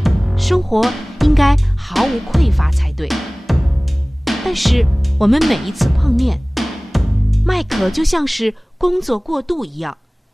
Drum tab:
HH |x-x-x-|x-x-x-|x-x-x-|x-x-x-|
SD |----o-|----o-|----o-|----o-|
BD |o-----|o-----|o-----|o-----|

HH |x-x-x-|x-x-x-|x-x-x-|
SD |----o-|----o-|----o-|
BD |o-----|o-----|o-----|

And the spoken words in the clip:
生活应该毫无匮乏才对。但是我们每一次碰面，麦克就像是工作过度一样，